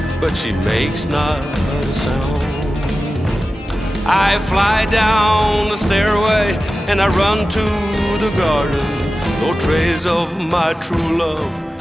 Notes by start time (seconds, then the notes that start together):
Already playing: F3 C4 D#4 G#4
0.10 F1 F3, closed hi-hat
0.23 F1 F3, kick, closed hi-hat
0.37 C4, closed hi-hat
0.50 F1, closed hi-hat
0.63 F1 F3, closed hi-hat
0.76 F1 F4, snare, closed hi-hat
0.90 G#3, closed hi-hat
1.03 F2, closed hi-hat
1.16 F1 F3, closed hi-hat
1.30 F1 A#3, kick, closed hi-hat
1.43 F4, closed hi-hat
1.56 F1, snare, closed hi-hat
1.69 F1 A#3, closed hi-hat
1.83 F1 A#4, snare, closed hi-hat
1.96 F4, closed hi-hat
2.09 F1, closed hi-hat
2.23 F1 A#3, closed hi-hat
2.36 F1 A#3, kick, closed hi-hat
2.49 F4, closed hi-hat
2.62 F1, closed hi-hat
2.76 F1 A#3, closed hi-hat
2.89 F1 A#4, snare, closed hi-hat
3.02 D4, closed hi-hat
3.15 F2, closed hi-hat
3.29 F1 A#3, closed hi-hat
3.42 F1 F3 C4 D#4 G#4, kick, closed hi-hat
3.55 C4, closed hi-hat
3.69 F1, closed hi-hat
3.82 F1 F3, closed hi-hat
3.95 F1 F4, snare, closed hi-hat
4.09 C4, closed hi-hat
4.22 F1, closed hi-hat
4.35 F1 F3, closed hi-hat
4.48 F1 F3, kick, closed hi-hat
4.62 C4, closed hi-hat
4.75 F1, closed hi-hat
4.88 F1 F3, closed hi-hat
5.01 F1 F4, snare, closed hi-hat
5.15 G#3, closed hi-hat
5.28 F2, closed hi-hat
5.41 F1 F3, closed hi-hat
5.54 F1 C3 A#3 E4, kick, closed hi-hat
5.68 G3, closed hi-hat
5.81 F1, snare, closed hi-hat
5.94 F1 C3, closed hi-hat
6.07 F1 C4, snare, closed hi-hat
6.21 G3, closed hi-hat
6.34 F1, closed hi-hat
6.47 F1 C3, closed hi-hat
6.61 F1 C3, kick, closed hi-hat
6.74 G3, closed hi-hat
6.87 F1, closed hi-hat
7.00 F1 C3, closed hi-hat
7.14 F1 C4, snare, closed hi-hat
7.27 E3, closed hi-hat
7.40 F2, closed hi-hat
7.54 F1 C3, closed hi-hat
7.67 F1 F3 G#3 C4 D#4 G#4, kick, closed hi-hat
7.80 C4, closed hi-hat
7.93 F1 A#4, closed hi-hat
8.07 F1 F3, closed hi-hat
8.20 F1 F4, snare, closed hi-hat
8.33 C4, closed hi-hat
8.46 F1, closed hi-hat
8.60 F1 F3, closed hi-hat
8.73 F1 F3 G#4, kick, closed hi-hat
8.86 C4, closed hi-hat
9.00 F1, closed hi-hat
9.13 F1 F3, closed hi-hat
9.26 F1 F4 G4, snare, closed hi-hat
9.40 G#3, closed hi-hat
9.53 F2, closed hi-hat
9.66 F1 F3, closed hi-hat
9.79 F1 A#3 F4, kick, closed hi-hat
9.93 F4, closed hi-hat